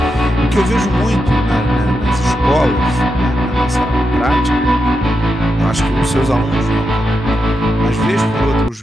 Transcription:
Already playing: overdriven electric guitar D3 A3 C#4 F#4
0.12 picked electric bass A#1, overdriven electric guitar D3 A3 C#4 F#4
0.51 picked electric bass B1, overdriven electric guitar B2 F#3 B3 D4 F#4 B4
0.90 picked electric bass B1
1.26 picked electric bass A1, overdriven electric guitar B3 D4 F#4 B4
1.65 picked electric bass B1
2.01 picked electric bass B1, overdriven electric guitar B3 D4 F#4 B4
2.38 picked electric bass B1, overdriven electric guitar B3 D4 F#4 B4
2.76 picked electric bass B1, overdriven electric guitar B2 F#3 B3 D4 F#4 B4
3.15 picked electric bass B1
3.51 picked electric bass B1, overdriven electric guitar B3 D4 F#4 B4
3.89 picked electric bass B1
4.27 picked electric bass B1, overdriven electric guitar B3 D4 F#4 B4
4.64 picked electric bass B1, overdriven electric guitar B3 D4 F#4 B4
5.01 picked electric bass A1, overdriven electric guitar A2 E3 A3 C#4 E4 A4
5.39 picked electric bass A1
5.78 picked electric bass G1, overdriven electric guitar A3 C#4 E4 A4
6.14 picked electric bass A1
6.52 picked electric bass A1, overdriven electric guitar A3 C#4 E4 A4
6.89 picked electric bass A1, overdriven electric guitar A3 C#4 E4 A4
7.26 picked electric bass A1, overdriven electric guitar A2 E3 A3 C#4 E4 A4
7.65 picked electric bass A1
8.02 picked electric bass A2, overdriven electric guitar A3 C#4 E4 A4
8.40 picked electric bass A1

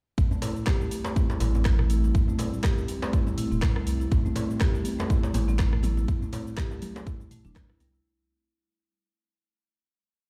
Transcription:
0.18 analog synth bass A1, ambient pad G3 A3 C4, kick, cabasa
0.31 marimba A3, djembe tone, djembe bass, cabasa
0.42 marimba E4, open hi-hat, mid tom, djembe slap, cabasa
0.56 cabasa
0.67 marimba G4, kick, cross-stick, clap, djembe tone, cabasa
0.81 marimba A3, cabasa
0.91 open hi-hat, cabasa
1.04 marimba A3, djembe slap, cabasa
1.16 marimba E4, kick, djembe tone, cabasa
1.30 djembe slap, cabasa
1.40 analog synth bass A1, marimba E4, open hi-hat, mid tom, djembe slap, cabasa
1.55 marimba C4, djembe tone, cabasa
1.65 kick, cross-stick, clap, cabasa
1.79 marimba A3, cross-stick, mid tom
1.90 marimba E4, open hi-hat, cabasa
2.04 marimba E4, djembe tone, cabasa
2.15 analog synth bass A1, kick, cabasa
2.28 marimba A3, djembe bass, cabasa
2.39 marimba E4, open hi-hat, mid tom, djembe slap, djembe tone, cabasa
2.53 cabasa
2.64 marimba G4, kick, cross-stick, clap, cabasa
2.78 marimba A3, cabasa
2.88 open hi-hat, djembe tone, cabasa
3.02 marimba A3, djembe slap, cabasa
3.13 marimba E4, kick, cabasa
3.27 djembe tone, cabasa
3.38 marimba E4, open hi-hat, mid tom, cabasa
3.51 analog synth bass E1, marimba C4, mid tom, cabasa
3.62 kick, cross-stick, clap, cabasa
3.76 marimba A3, cross-stick, djembe tone
3.87 analog synth bass C2, marimba E4, open hi-hat, cabasa
4.00 marimba E4, cabasa
4.11 analog synth bass A1, kick, djembe tone, high conga, cabasa
4.25 marimba A3, djembe bass, cabasa
4.36 marimba E4, open hi-hat, mid tom, djembe slap, cabasa
4.50 cabasa
4.60 marimba G4, kick, cross-stick, clap, high conga, djembe tone, cabasa
4.74 marimba A3, cabasa
4.85 open hi-hat, high conga, cabasa
4.99 marimba A3, djembe slap, djembe tone, cabasa
5.10 marimba E4, kick, cabasa
5.23 djembe slap, cabasa
5.34 analog synth bass A1, marimba E4, open hi-hat, mid tom, djembe slap, high conga, cabasa
5.48 marimba C4, djembe tone, cabasa
5.59 kick, cross-stick, clap, cabasa
5.72 marimba A3, cross-stick, mid tom
5.83 marimba E4, open hi-hat, high conga, djembe tone, low conga, cabasa
5.97 marimba E4, low conga, cabasa
6.08 analog synth bass A1, kick, high conga, cabasa
6.22 marimba A3, djembe bass, cabasa
6.32 marimba E4, open hi-hat, mid tom, djembe slap, djembe tone, cabasa
6.47 cabasa
6.57 marimba G4, kick, cross-stick, clap, cabasa
6.71 marimba A3, djembe tone, cabasa
6.82 open hi-hat, high conga, low conga, cabasa
6.95 marimba A3, djembe slap, cabasa
7.06 marimba E4, kick, cabasa
7.20 djembe tone, cabasa
7.31 marimba A3, open hi-hat, mid tom, cabasa
7.45 analog synth bass E1, marimba D4, mid tom, high conga, low conga, cabasa
7.55 kick, cross-stick, clap, djembe tone, cabasa
7.69 marimba E4, cross-stick
7.80 analog synth bass C2, marimba G3, open hi-hat, high conga, cabasa
7.94 marimba E4, cabasa

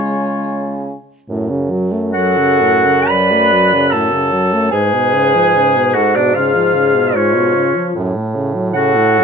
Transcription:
Already playing: bassoon C#3, french horn G#3, clarinet F4, oboe C#5, flute G#5
1.29 bassoon F#2, french horn A2
1.50 french horn C#3
1.71 french horn F#3
1.92 french horn A3
2.13 french horn F#3, oboe F#4, flute A4, clarinet F#5
2.37 french horn C#3
2.61 french horn A2
2.85 french horn C#3
3.07 french horn F#3, oboe B4, flute D5, clarinet B5
3.32 french horn A3
3.52 french horn F#3
3.73 french horn C#3
3.90 french horn A2, oboe A4, flute C#5, clarinet A5
4.12 french horn C#3
4.32 french horn F#3
4.53 french horn A3
4.72 french horn G#2, bassoon G#2, oboe G#4, flute B4, clarinet G#5
4.93 french horn B2
5.14 french horn C#3
5.35 french horn F3
5.55 french horn C#3
5.76 french horn B2
5.94 french horn G#2, oboe F#4, flute A4, clarinet F#5
6.15 french horn B2, oboe D4, flute F#4, clarinet D5
6.34 french horn C#3, oboe F4, flute G#4, clarinet F5
6.55 french horn F3
6.75 french horn C#3
6.95 french horn B2
7.15 french horn G#2, oboe C#4, flute F4, clarinet C#5
7.35 french horn B2
7.55 french horn C#3
7.75 french horn F3
7.96 french horn F#2, bassoon A2
8.16 french horn A2
8.35 french horn C#3
8.55 french horn F#3
8.74 french horn C#3, oboe F#4, flute A4, clarinet F#5
8.96 french horn A2
9.19 french horn F#2

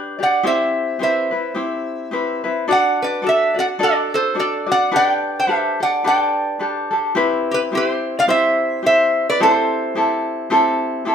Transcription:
Already playing: ukulele D4 G4 B4 D5, resonator guitar played with a steel bar D5 G5
0.19 ukulele D4 G4 D5
0.23 resonator guitar played with a steel bar D5 F#5
0.43 ukulele C4 E4 G4, resonator guitar played with a steel bar C5 E5
0.99 ukulele C4 E4 G4 B4, resonator guitar played with a steel bar C5
1.04 resonator guitar played with a steel bar E5
1.31 ukulele C4 E4 B4
1.55 ukulele C4 E4 G4
2.11 ukulele C4 E4 G4 B4
2.44 ukulele C4 E4 B4
2.68 ukulele D4 F#4 A4 D5, resonator guitar played with a steel bar D5
2.72 resonator guitar played with a steel bar F#5
3.02 resonator guitar played with a steel bar B4 D5
3.22 ukulele D4 F#4 A4 D5
3.27 resonator guitar played with a steel bar A4 E5
3.54 ukulele D4 F#4 D5
3.59 resonator guitar played with a steel bar D5 F#5
3.79 ukulele D4 F#4 A4 D5
3.83 resonator guitar played with a steel bar A4 D5
4.14 resonator guitar played with a steel bar A4 C5
4.34 ukulele D4 F#4 A4 D5
4.39 resonator guitar played with a steel bar A4 D5
4.66 ukulele D4 F#4 D5
4.72 resonator guitar played with a steel bar D5 F#5
4.92 ukulele D4 G4 A4 B4
4.96 resonator guitar played with a steel bar D5 F#5
5.07 resonator guitar played with a steel bar G5
5.39 resonator guitar played with a steel bar C5 E5
5.47 ukulele D4 G4 A4 B4
5.80 ukulele D4 G4 A4, resonator guitar played with a steel bar D5 F#5
6.04 ukulele D4 G4 A4 B4, resonator guitar played with a steel bar G5
6.08 resonator guitar played with a steel bar D5
6.59 ukulele D4 G4 A4 B4
6.91 ukulele D4 G4 A4
7.15 ukulele C4 E4 G4 B4
7.51 resonator guitar played with a steel bar G4 B4
7.72 ukulele C4 E4 G4, resonator guitar played with a steel bar G4
7.77 resonator guitar played with a steel bar C5
8.19 resonator guitar played with a steel bar D5 F5
8.28 ukulele C4 E4 G4, resonator guitar played with a steel bar C5 E5
8.83 ukulele C4 E4 G4, resonator guitar played with a steel bar C5 E5
9.30 resonator guitar played with a steel bar B4 D5
9.40 ukulele C4 E4 G4 A4, resonator guitar played with a steel bar A4 C5
9.95 ukulele C4 E4 G4 A4
10.50 ukulele C4 E4 G4 A4
11.05 ukulele C4 E4 G4 A4

